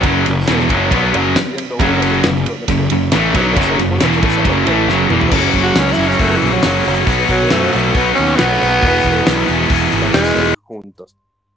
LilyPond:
<<
  \new Staff \with { instrumentName = "Tenor saxophone" } { \time 4/4 \key b \major \tempo 4 = 136 r1 | r1 | r1 | \tuplet 3/2 { r4 fis'8 cis'8 e'8 cis'8 a8 e8 fis8~ } fis8 r8 |
r8 fis8 a4 b8 cis'8 b4~ | b2 r4 gis4 | }
  \new Staff \with { instrumentName = "Distorted electric guitar" } { \clef bass \time 4/4 \key b \major <fis, cis fis>8 <fis, cis>8 <e, b, e>8 <fis, cis fis>8 <b, fis b>8 <fis, cis fis>8 r4 | <fis, cis fis>4 <fis, cis>8 r8 <fis, cis>8 <fis, cis>8 <a, e a>8 <b, fis b>8 | <fis, cis fis>8 <fis, cis>8 <e, b, e>8 <a, e a>8 <fis, cis fis>8 <a, e a>8 <fis, cis fis>8 <e, b, e>8 | <fis, cis fis ais cis' fis'>2 <fis, cis fis ais cis' fis'>2 |
<b, fis b dis' fis'>2 <b, fis b dis' fis'>2 | <e, b, e gis b gis'>2 <e, b, e gis b gis'>2 | }
  \new Staff \with { instrumentName = "Distorted electric guitar" } { \clef bass \time 4/4 \key b \major <fis, cis fis>8 <fis, cis>8 <e, b, e>8 <fis, cis fis>8 <b, fis b>8 <fis, cis fis>8 r4 | <fis, cis fis>4 <fis, cis>8 r8 <fis, cis>8 <fis, cis>8 <a, e a>8 <b, fis b>8 | <fis, cis fis>8 <fis, cis>8 <e, b, e>8 <a, e a>8 <fis, cis fis>8 <a, e a>8 <fis, cis fis>8 <e, b, e>8 | r1 |
r1 | r1 | }
  \new Staff \with { instrumentName = "Overdriven electric guitar" } { \clef bass \time 4/4 \key b \major <fis, cis fis>8 <fis, cis>8 <e, b, e>8 <fis, cis fis>8 <b, fis b>8 <fis, cis fis>8 r4 | <fis, cis fis>4 <fis, cis>8 r8 <fis, cis>8 <fis, cis>8 <a, e a>8 <b, fis b>8 | <fis, cis fis>8 <fis, cis>8 <e, b, e>8 <a, e a>8 <fis, cis fis>8 <a, e a>8 <fis, cis fis>8 <e, b, e>8 | <fis, cis fis>4. <fis, cis fis>4. <fis, cis fis>4 |
<b, fis b>4. <b, fis b>4. <b, fis b>4 | <e, b, e>4. <e, b, e>4. <e, b, e>4 | }
  \new Staff \with { instrumentName = "Picked electric bass" } { \clef bass \time 4/4 \key b \major fis,,8 fis,,8 e,,8 fis,,8 b,,8 fis,,8 r4 | fis,,4 fis,,8 r8 fis,,8 fis,,8 a,,8 b,,8 | fis,,8 fis,,8 e,,8 a,,8 fis,,8 a,,8 fis,,8 e,,8 | fis,,8 fis,,8 cis,8 fis,,8 fis,,8 ais,,8 fis,,8 fis,,8 |
b,,8 b,,8 fis,8 b,,8 b,,8 dis,8 b,,8 b,,8 | e,,8 e,,8 b,,8 e,,8 e,,8 gis,,8 e,,8 e,,8 | }
  \new DrumStaff \with { instrumentName = "Drums" } \drummode { \time 4/4 <bd cymr>8 <cymr sn>8 <cymr sn>16 sn16 <bd cymr>8 <bd cymr>8 cymr8 <cymr sn>8 cymr8 | <bd cymr>8 cymr8 <cymr sn>8 cymr8 <bd cymr>8 cymr8 <cymr sn>8 <bd cymr>8 | <bd cymr>8 <cymr sn>8 <cymr sn>16 sn16 <bd cymr>8 <bd cymr>8 cymr8 sn8 toml16 tomfh16 | <cymc bd>8 <hho bd>8 <hho sn>8 hho8 <hho bd>8 hho8 <hho sn>8 hho8 |
<hho bd>8 <hho bd>8 <hho sn>8 hho8 <hho bd>8 hho8 <hho sn>8 hho8 | <hho bd>8 <hho bd>8 <hho sn>8 hho8 <hho bd>8 hho8 <hho sn>8 hho8 | }
>>